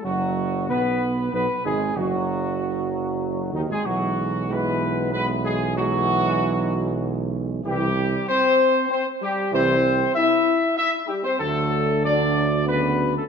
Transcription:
<<
  \new Staff \with { instrumentName = "Trumpet section" } { \time 3/4 \key b \dorian \tempo 4 = 95 fis'4 b'4 b'8 gis'8 | fis'2~ fis'8 dis'16 gis'16 | fis'4 b'4 b'8 gis'8 | fis'2~ fis'8 r8 |
g'4 c''4 c''8 g'8 | c''4 e''4 e''8 g'16 c''16 | a'4 d''4 b'8. a'16 | }
  \new Staff \with { instrumentName = "French horn section" } { \time 3/4 \key b \dorian fis4 b4 b8 gis8 | fis2~ fis8 dis16 gis16 | fis4 b4 b8 gis8 | fis2~ fis8 r8 |
g4 c'4 c'8 g8 | c'4 e'4 e'8 g16 c'16 | a4 d'4 b8. a16 | }
  \new Staff \with { instrumentName = "Trombone section" } { \clef bass \time 3/4 \key b \dorian << { fis4 b4 b8 gis8 | fis2~ fis8 dis16 gis16 | gis4 gis4 gis4 | gis2. |
g8 r2 r8 | g8 r2 r8 | fis4 fis2 | } \\ { r2. | r2. | e4 e4 e4 | e2. |
e8 r2 r8 | e8 r2 r8 | d4 d4 cis4 | } >> }
  \new Staff \with { instrumentName = "Tuba" } { \clef bass \time 3/4 \key b \dorian fis,,4 b,,4 b,,8 gis,,8 | fis,,2~ fis,,8 dis,16 gis,,16 | b,,2.~ | b,,2. |
c,4 r2 | c,4 r2 | d,2. | }
>>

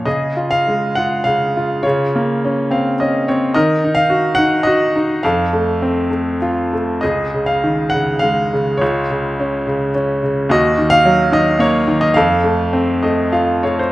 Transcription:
<<
  \new Staff \with { instrumentName = "Grand piano" } { \time 3/4 \key des \major \tempo 4 = 104 << { ees''8. f''8. ges''8 f''4 | des''2 r4 | ees''8. f''8. ges''8 ees''4 | f''2 r4 |
ees''8. f''8. ges''8 f''4 | des''2 r4 | ees''8. f''8. ees''8 des''8. ees''16 | f''2 r8 des''16 c''16 | } \\ { aes'4. r4. | f'2 r4 | bes'4. r4. | a'2 r4 |
aes'4. r4. | f'2 r4 | ges'4. r4. | a'2 r4 | } >> }
  \new Staff \with { instrumentName = "Grand piano" } { \time 3/4 \key des \major des8 f'8 aes8 f'8 des8 f'8 | des8 bes8 des'8 <c' f''>8 <des' ees''>8 <c' des''>8 | ees8 ees'8 ges'8 ees'8 ges'8 ees'8 | f,8 a8 c'8 a8 f'8 a8 |
des,8 des8 ees8 des8 aes8 des8 | des,8 des8 des'8 des8 des'8 des8 | ees,8 ees8 ges8 ees8 bes8 ees8 | f,8 a8 c'8 <a ees''>8 <f' f''>8 <a f''>8 | }
>>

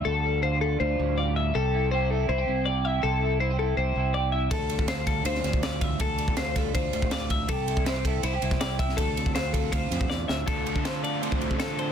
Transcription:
<<
  \new Staff \with { instrumentName = "Clean electric guitar" } { \time 4/4 \key d \minor \tempo 4 = 161 a'4 c''8 a'8 c''4 d''8 e''8 | a'4 c''8 a'8 c''4 d''8 e''8 | a'4 c''8 a'8 c''4 d''8 e''8 | a'4 c''8 a'8 c''4 d''8 e''8 |
a'4 c''8 a'8 c''4 d''8 e''8 | a'4 c''8 a'8 c''4 d''8 e''8 | a'4 c''8 a'8 c''4 d''8 e''8 | a'4 c''8 d''8 c''4 a'8 c''8 | }
  \new Staff \with { instrumentName = "Overdriven electric guitar" } { \time 4/4 \key d \minor r1 | r1 | r1 | r1 |
r1 | r1 | r1 | <d a d' f' a'>8 <d' f' a'>8 <a d' f' a'>8 <d' f' a'>8 <d a d' f' a'>8 <d' f' a'>8 <a d' f' a'>4 | }
  \new Staff \with { instrumentName = "Clean electric guitar" } { \time 4/4 \key d \minor << { <g a'>8 g8 f'8 g8 f'8 g8 f'8 g8 | g'8 e'8 g'8 e'8 e'16 g'16 e'8 g'8 e'8 | g'8 e'8 e'16 g'16 e'8 g'8 e'8 g'8 e'8 | a'8 g8 f'8 g8 f'8 g8 f'8 g8 |
a'8 g8 f'8 g8 f'8 g8 f'8 g8 | g'8 e'8 e'16 g'16 e'8 e'16 g'16 e'8 g'8 e'8 | a'8 c'8 f'8 c'8 f'8 c'8 f'8 c'8 | r8 a'8 f'4 c'4 f'8 a'8 | } \\ { <d, d>4 d4. a,4. | c4 c'4. c4. | c4 c'4. c4. | d,4 d4. a,4. |
d,4 d4. a,4. | c4 c'4. c4. | d,4 d4. a,4. | d,4. d4 a,4. | } >> }
  \new Staff \with { instrumentName = "Fingered electric bass" } { \clef bass \time 4/4 \key d \minor d,2 d,8 d,4. | c,2 c,8 c,4. | c,2 c,8 c,4. | d,2 d,8 d,4. |
d,2 d,8 d,4. | c,2 c,8 c,4. | d,2 d,8 f,8 e,8 d,8 | d,8. d4. d,8 d4~ d16 | }
  \new DrumStaff \with { instrumentName = "Drums" } \drummode { \time 4/4 r4 r4 r4 r4 | r4 r4 r4 r4 | r4 r4 r4 r4 | <bd cymr>8 cymr16 bd16 <cymr sn>8 <bd cymr>8 cymr16 sn16 <cymr sn>16 bd16 <cymr sn>8 <bd cymr>8 |
<bd cymr>8 cymr16 bd16 <cymr sn>8 <bd cymr sn>8 <bd cymr>8 cymr16 bd16 <cymr sn>8 <bd cymr>8 | <bd cymr>8 cymr16 bd16 <cymr sn>8 <bd cymr>8 cymr8 cymr16 <bd sn>16 <cymr sn>8 <bd cymr>16 sn16 | <bd cymr>8 cymr16 bd16 <cymr sn>8 <bd cymr>8 <bd cymr>8 <cymr sn>16 bd16 sn8 sn8 | <bd cymr>8 cymr16 bd16 <cymr sn>8 cymr8 cymr16 bd16 cymr16 bd16 <cymr sn>8 cymr8 | }
>>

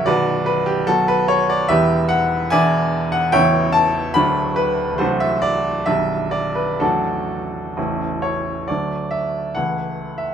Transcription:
<<
  \new Staff \with { instrumentName = "Grand piano" } { \time 2/4 \key d \major \tempo 4 = 72 <fis' b' d''>8 b'16 g'16 a'16 b'16 cis''16 d''16 | <g' b' e''>8 fis''8 <d'' e'' gis''>8. fis''16 | <cis'' e'' g''>8 a''8 b''8 b'8 | <fis' a' c''>16 e''16 d''8 e''8 d''16 b'16 |
<d' fis' a'>4. cis''8 | d''8 e''8 fis''8. e''16 | }
  \new Staff \with { instrumentName = "Grand piano" } { \clef bass \time 2/4 \key d \major <b,,, b,,>4 <fis b fis'>4 | <e,, e, g b e'>4 <e,, e, e b d'>4 | <a,,, a,, e b cis'>4 <d,, d, fis a d'>4 | <c,, c, fis a d'>4 <b,,, b,, g d'>4 |
<a,,, a,, fis a>4 <a,,, a,, e a cis'>4 | <d, fis a d'>4 <cis, e a e'>4 | }
>>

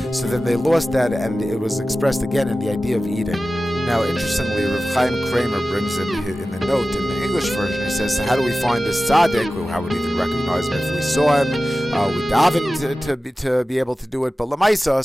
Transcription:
<<
  \new Staff \with { instrumentName = "Lead electric guitar" } { \time 4/4 \key f \minor \tempo 4 = 73 r1 | aes'4 c''4 bes'8 aes'4 r8 | aes'4 c''4 c''8 bes'4 r8 | aes'4 c''4 bes'8 aes'4 r8 | }
  \new Staff \with { instrumentName = "Felt piano" } { \clef bass \time 4/4 \key f \minor c16 aes16 c'16 aes16 c'16 aes16 ees'16 aes16 c16 aes16 c'16 aes16 c'16 aes16 ees'16 aes16 | f,8 c8 aes8 c'8 c4 aes4 | c,8 c8 aes8 c'8 c4 aes4 | ees,8 c8 ees8 c'8 c4 ees4 | }
>>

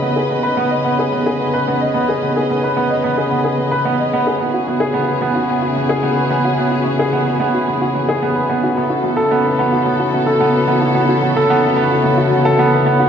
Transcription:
<<
  \new Staff \with { instrumentName = "String section" } { \time 4/4 \key b \mixolydian \tempo 4 = 110 <cis cis' gis' b' dis''>1~ | <cis cis' gis' b' dis''>1 | <cis cis' e' fis' gis'>1~ | <cis cis' e' fis' gis'>1 |
<cis cis' e' fis' a'>1~ | <cis cis' e' fis' a'>1 | }
  \new Staff \with { instrumentName = "Grand piano" } { \time 4/4 \key b \mixolydian b16 gis'16 b16 b'16 b16 dis''16 b16 gis'16 b16 gis'16 b16 b'16 b16 dis''16 b16 gis'16 | b16 gis'16 b16 b'16 b16 dis''16 b16 gis'16 b16 gis'16 b16 b'16 b16 dis''16 b16 gis'16 | b16 fis'16 b16 gis'16 b16 b'16 b16 fis'16 b16 fis'16 b16 gis'16 b16 b'16 b16 fis'16 | b16 fis'16 b16 gis'16 b16 b'16 b16 fis'16 b16 fis'16 b16 gis'16 b16 b'16 b16 fis'16 |
b16 fis'16 b16 a'16 b16 b'16 b16 fis'16 b16 fis'16 b16 a'16 b16 b'16 b16 fis'16 | b16 fis'16 b16 a'16 b16 b'16 b16 fis'16 b16 fis'16 b16 a'16 b16 b'16 b16 fis'16 | }
>>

